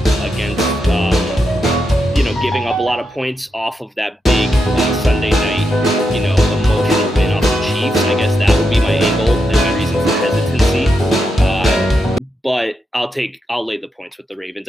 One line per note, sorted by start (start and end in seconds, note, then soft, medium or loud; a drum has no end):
0.05 0.25 C#2 loud
0.05 2.15 F4 medium
0.05 2.15 B4 medium
0.05 2.15 C#5 medium
0.05 kick loud
0.05 snare loud
0.05 closed hi-hat medium
0.32 0.52 B1 medium
0.32 closed hi-hat medium
0.57 0.78 C#2 medium
0.57 0.69 B3 medium
0.57 0.70 F4 medium
0.57 0.70 G#4 medium
0.57 0.70 C#5 medium
0.57 snare loud
0.57 closed hi-hat medium
0.84 1.24 F2 loud
0.84 1.60 F3 medium
0.84 1.60 B3 medium
0.84 1.61 D#4 medium
0.84 1.13 G#4 medium
0.84 kick loud
0.84 closed hi-hat medium
1.12 1.28 B4 medium
1.12 kick medium
1.12 snare loud
1.12 closed hi-hat medium
1.25 snare soft
1.30 1.47 C#5 loud
1.37 1.56 A#1 medium
1.37 kick medium
1.37 closed hi-hat medium
1.46 1.62 D#5 medium
1.63 1.83 E1 loud
1.63 1.75 B3 medium
1.63 1.76 F4 loud
1.63 1.76 G#4 medium
1.63 1.76 C#5 medium
1.63 1.91 F5 loud
1.63 snare loud
1.63 closed hi-hat medium
1.89 2.09 F1 medium
1.89 2.31 C#5 loud
1.89 kick medium
1.89 closed hi-hat medium
2.16 2.91 F#3 medium
2.16 2.91 A#3 medium
2.16 2.92 C#4 medium
2.16 kick loud
2.16 crash medium
2.36 2.53 A#5 loud
2.52 2.70 G#5 loud
2.70 2.88 F#5 loud
2.88 3.12 G#5 medium
4.25 4.56 B1 loud
4.25 5.02 B2 medium
4.25 8.44 B3 medium
4.25 4.58 B3 medium
4.25 6.35 D#4 medium
4.25 4.58 D#4 medium
4.25 4.58 F#4 medium
4.25 8.44 G#4 medium
4.25 4.58 G#4 medium
4.25 4.58 B4 medium
4.25 kick loud
4.25 snare loud
4.25 crash loud
4.53 4.64 D#3 medium
4.53 4.64 B3 medium
4.53 4.65 G#4 loud
4.53 kick medium
4.53 closed hi-hat medium
4.65 4.75 B1 medium
4.65 4.97 B3 medium
4.65 4.97 D#4 medium
4.65 4.97 F#4 medium
4.65 4.97 G#4 medium
4.65 4.97 B4 loud
4.78 4.98 C#2 medium
4.78 4.91 B3 medium
4.78 4.91 F#4 medium
4.78 4.92 G#4 medium
4.78 4.92 D#5 medium
4.78 snare loud
4.78 closed hi-hat medium
5.05 5.44 D#2 loud
5.05 5.26 B3 medium
5.05 5.26 D#4 medium
5.05 5.26 F#4 medium
5.05 5.26 G#4 medium
5.05 5.26 B4 loud
5.05 kick loud
5.05 closed hi-hat medium
5.31 5.70 D#3 loud
5.31 5.63 B3 medium
5.31 5.70 B3 loud
5.31 5.63 D#4 medium
5.31 5.63 F#4 medium
5.31 5.63 G#4 medium
5.31 5.70 G#4 loud
5.31 5.63 B4 medium
5.31 kick medium
5.31 snare loud
5.31 closed hi-hat medium
5.45 snare soft
5.57 5.87 G#1 medium
5.57 closed hi-hat medium
5.71 5.92 B3 medium
5.71 5.92 D#4 medium
5.71 5.92 F#4 medium
5.71 5.92 G#4 medium
5.71 5.92 B4 loud
5.83 5.96 B3 medium
5.83 5.96 F#4 medium
5.83 5.96 G#4 loud
5.83 5.97 D#5 loud
5.83 snare loud
5.83 closed hi-hat medium
5.98 6.29 B3 medium
5.98 6.29 D#4 medium
5.98 6.29 F#4 medium
5.98 6.29 G#4 medium
5.98 6.29 B4 loud
5.98 closed hi-hat medium
6.10 6.20 B1 medium
6.10 closed hi-hat medium
6.23 6.33 G1 medium
6.37 6.57 G#1 loud
6.37 7.12 G#2 medium
6.37 6.68 B3 medium
6.37 6.68 D#4 medium
6.37 6.68 F#4 medium
6.37 8.46 F#4 medium
6.37 6.68 G#4 medium
6.37 6.69 B4 loud
6.37 kick loud
6.37 snare loud
6.37 closed hi-hat medium
6.63 6.94 G#1 medium
6.63 6.75 G#3 medium
6.63 6.74 F#4 medium
6.63 6.75 B4 medium
6.63 kick medium
6.63 closed hi-hat medium
6.76 7.08 B3 medium
6.76 7.08 D#4 medium
6.76 7.08 F#4 medium
6.76 7.08 G#4 medium
6.76 7.08 B4 loud
6.76 closed hi-hat soft
6.89 7.01 D#4 medium
6.89 7.02 F#4 medium
6.89 7.02 B4 medium
6.89 7.02 D#5 medium
6.89 snare loud
6.89 closed hi-hat medium
7.16 7.26 A#1 loud
7.16 7.37 B3 medium
7.16 7.37 D#4 medium
7.16 7.37 F#4 medium
7.16 7.37 G#4 medium
7.16 7.37 A#4 loud
7.16 kick loud
7.16 closed hi-hat medium
7.29 7.39 G#1 medium
7.41 7.62 D#2 loud
7.41 7.80 G#3 loud
7.41 7.74 B3 medium
7.41 7.74 D#4 medium
7.41 7.80 F#4 loud
7.41 7.74 F#4 medium
7.41 7.74 G#4 medium
7.41 7.80 B4 loud
7.41 7.74 B4 medium
7.41 kick medium
7.41 snare loud
7.41 closed hi-hat medium
7.68 7.88 G#2 medium
7.68 closed hi-hat medium
7.82 8.03 B3 medium
7.82 8.03 D#4 medium
7.82 8.03 F#4 medium
7.82 8.03 G#4 medium
7.82 8.03 B4 loud
7.94 8.15 F#2 loud
7.94 8.06 D#4 medium
7.94 8.07 F#4 medium
7.94 8.07 B4 medium
7.94 8.07 D#5 medium
7.94 snare loud
7.94 closed hi-hat medium
8.09 8.40 B3 loud
8.09 8.40 D#4 medium
8.09 8.40 F#4 medium
8.09 8.40 G#4 medium
8.09 8.40 B4 loud
8.21 8.41 G1 medium
8.21 closed hi-hat medium
8.47 8.77 G#1 loud
8.47 9.23 G#2 medium
8.47 8.79 B3 loud
8.47 10.57 B3 medium
8.47 8.79 C#4 medium
8.47 10.57 C#4 medium
8.47 8.79 E4 medium
8.47 10.57 E4 medium
8.47 8.79 G#4 medium
8.47 8.79 B4 loud
8.47 kick loud
8.47 snare loud
8.47 closed hi-hat medium
8.73 8.85 G#3 medium
8.73 8.85 E4 medium
8.73 8.85 B4 loud
8.73 kick loud
8.73 closed hi-hat medium
8.87 8.97 G#1 medium
8.87 9.18 B3 medium
8.87 9.19 C#4 medium
8.87 9.19 E4 medium
8.87 9.19 G#4 medium
8.87 9.19 C#5 loud
8.87 closed hi-hat soft
9.00 9.21 A#1 loud
9.00 9.12 C#4 medium
9.00 9.13 G#4 loud
9.00 9.13 B4 loud
9.00 9.13 E5 loud
9.00 snare loud
9.00 closed hi-hat medium
9.27 9.66 B1 medium
9.27 9.48 B3 medium
9.27 9.48 C#4 medium
9.27 9.48 E4 medium
9.27 9.48 G#4 medium
9.27 9.48 B4 loud
9.27 kick loud
9.27 closed hi-hat medium
9.54 9.91 G#3 loud
9.54 9.85 B3 medium
9.54 9.85 C#4 medium
9.54 9.85 E4 medium
9.54 9.91 E4 loud
9.54 9.85 G#4 medium
9.54 9.85 B4 loud
9.54 9.91 B4 loud
9.54 kick medium
9.54 snare loud
9.54 closed hi-hat loud
9.68 snare soft
9.79 10.09 E1 medium
9.79 closed hi-hat medium
9.94 10.14 B3 medium
9.94 10.14 C#4 medium
9.94 10.14 E4 medium
9.94 10.14 G#4 medium
9.94 10.14 B4 loud
10.05 10.17 C#4 medium
10.05 10.18 G#4 loud
10.05 10.18 B4 medium
10.05 10.18 E5 medium
10.05 snare loud
10.05 closed hi-hat medium
10.20 10.51 B3 loud
10.20 10.51 C#4 medium
10.20 10.51 E4 medium
10.20 10.51 G#4 medium
10.20 10.51 B4 loud
10.20 closed hi-hat medium
10.33 10.42 G#1 medium
10.33 closed hi-hat medium
10.46 10.56 F1 medium
10.59 10.79 F#1 medium
10.59 12.18 F#3 medium
10.59 10.90 A#3 medium
10.59 10.90 C#4 medium
10.59 10.91 E4 medium
10.59 12.18 E4 medium
10.59 10.91 F#4 medium
10.59 10.91 A#4 loud
10.59 12.18 A#4 medium
10.59 kick loud
10.59 snare loud
10.59 closed hi-hat medium
10.84 11.15 F#1 medium
10.84 10.96 F#3 medium
10.84 10.96 E4 medium
10.84 10.96 A#4 loud
10.84 kick medium
10.84 closed hi-hat medium
10.99 11.30 A#3 medium
10.99 11.30 C#4 medium
10.99 11.30 E4 medium
10.99 11.30 F#4 medium
10.99 11.30 G#4 loud
10.99 closed hi-hat medium
11.11 11.23 C#4 medium
11.11 11.23 F#4 medium
11.11 11.24 A#4 medium
11.11 11.24 E5 medium
11.11 snare loud
11.11 closed hi-hat medium
11.38 11.48 G#1 loud
11.38 11.60 A#3 medium
11.38 11.60 C#4 medium
11.38 11.60 E4 medium
11.38 11.60 F#4 medium
11.38 11.60 C#5 loud
11.38 kick loud
11.38 closed hi-hat medium
11.51 11.61 F#1 medium
11.64 12.02 F#3 medium
11.64 11.96 A#3 medium
11.64 11.96 C#4 medium
11.64 12.02 E4 loud
11.64 11.96 E4 medium
11.64 11.96 F#4 medium
11.64 12.02 A#4 loud
11.64 11.96 C#5 loud
11.64 kick medium
11.64 snare loud
11.64 closed hi-hat medium
11.77 11.87 F#2 loud
11.90 12.00 C#2 loud
11.90 kick loud
11.90 closed hi-hat medium
12.04 12.13 B1 medium
12.04 12.18 A#3 medium
12.04 12.18 C#4 medium
12.04 12.18 E4 medium
12.04 12.18 F#4 medium
12.04 12.18 A#4 loud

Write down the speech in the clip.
against, um, you know, giving up a lot of points off of that big uh, Sunday night you know, emotional win off the Chiefs. I guess that would be my angle and my reason for hesitancy. Uh, but I'll take I'll lay the points with the Ravens.